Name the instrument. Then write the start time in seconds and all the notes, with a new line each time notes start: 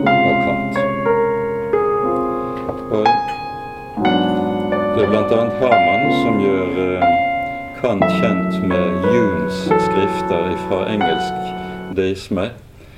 grand piano
0.00 C#3 G#3
0.06 C3 F5
0.11 F4
0.76 C#5
1.05 A#4
1.73 G#4
2.02 C4 F4
3.06 G#5
3.97 G#2 F#3
4.04 B3 D4 F#5
4.72 D5
5.03 D5
5.72 F5
6.03 C#3 A3 B3 C#4 F4
7.02 F5
8.00 F#2 E3 A3 E5
8.71 C#5
9.04 B4
9.66 E3 F#3
9.71 A4
11.01 F#5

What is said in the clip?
av Kant. Og det er bl.a. Hamann som gjør eh, Kant kjent med Humes skrifter fra engelsk deisme.